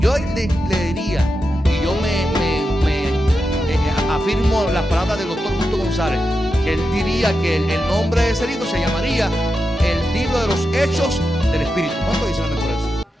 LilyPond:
<<
  \new Staff \with { instrumentName = "Lead electric guitar" } { \time 7/8 \key a \mixolydian \tempo 4 = 129 r2. r8 | b'8 a'4 g'4 g'4 | b'4 a'8 g'4. b'8 | a'4 g'8 fis'8 e'8 fis'4 |
g'4 fis'8 g'4 d''8. r16 | b'8 a'8 cis''8 b'8 a'8 b'8 cis''8 | d''8 b'8 a'8 g'4 b'4 | cis''8 e''8 cis''8 cis''4 a'4 | }
  \new Staff \with { instrumentName = "Twelve-string acoustic guitar" } { \time 7/8 \key a \mixolydian e'4 d'8 d'8 e'8 d'8 e'8 | e'4 d'8 d'8 e'8 d'8 e'8 | e'4 d'8 d'8 e'8 d'8 e'8 | e'8 b8 cis'4 e'8 cis'8 fis'8 |
e'8 b8 cis'4 d'8 b8 e'8 | e'8 b8 cis'4 e'8 cis'8 fis'8 | e'8 b8 cis'4 d'8 b8 e'8 | e'8 b8 cis'4 e'8 cis'8 fis'8 | }
  \new Staff \with { instrumentName = "Clean electric guitar" } { \time 7/8 \key a \mixolydian r2. r8 | d'8 d'4 b4 b4 | d'4 cis'8 b4. d'8 | cis'4 b8 a8 g8 a4 |
b4 a8 b4 g'8. r16 | e'8 cis'8 e'8 e'8 cis'8 e'8 e'8 | g'8 d'8 cis'8 b4 d'4 | e'8 g'8 e'8 e'4 cis'4 | }
  \new Staff \with { instrumentName = "Tonewheel organ" } { \time 7/8 \key a \mixolydian r2 r8 g''4 | r2. r8 | r2. r8 | r2. r8 |
r2. r8 | r2. r8 | r2. r8 | r2. r8 | }
  \new Staff \with { instrumentName = "Tonewheel organ" } { \time 7/8 \key a \mixolydian <fis g b d'>2.~ <fis g b d'>8 | <g b d' fis''>2.~ <g b d' fis''>8~ | <g b d' fis''>2.~ <g b d' fis''>8 | <e a cis' e'>2.~ <e a cis' e'>8 |
<g b d' fis''>2.~ <g b d' fis''>8 | <e a cis' e'>2.~ <e a cis' e'>8 | <g b d' fis''>2.~ <g b d' fis''>8 | <e a cis' e'>2.~ <e a cis' e'>8 | }
  \new Staff \with { instrumentName = "Fingered electric bass" } { \clef bass \time 7/8 \key a \mixolydian e,,8. e,,8. e,,8 r16 g,,8 r16 cis,8 | e,,8. e,,8. e,,8 r16 g,,8 r16 cis,8 | e,,8. e,,8. e,,8 r16 g,,8 r16 g,,8 | a,,8 r8. fis,,8. a,,4. |
e,,16 e,,8. e,,8 e,4~ e,16 e,,16 e,8 | a,,8 r8. fis,,8. a,,4. | e,,16 e,,8. e,,8 e,4~ e,16 e,,16 e,8 | a,,8 r8. fis,,8. a,,4. | }
  \new DrumStaff \with { instrumentName = "Drums" } \drummode { \time 7/8 <hh bd>8 hh8 <hh bd sn>8 <hh sn>8 hh8 <hh bd sn>8 hh8 | <hh bd>8 <hh sn>8 hh8 <hh sn>8 hh8 <hh bd>8 <hh sn>8 | <hh bd>8 <hh sn>8 <hh bd>8 <hh sn>8 hh8 <hh bd>8 hh8 | <cymc bd>8 hh8 hh8 <hh sn>8 hh8 hh8 hh8 |
<hh bd>8 <hh sn>8 hh8 <hh sn>8 <hh sn>8 hh8 hh8 | <hh bd>8 hh8 hh8 <hh sn>8 hh8 <hh sn>8 hh8 | <hh bd>8 hh8 hh8 <hh sn>8 <hh sn>8 hh8 hh8 | <hh bd>8 hh8 <hh sn>8 <hh sn>8 hh8 hh8 hh8 | }
>>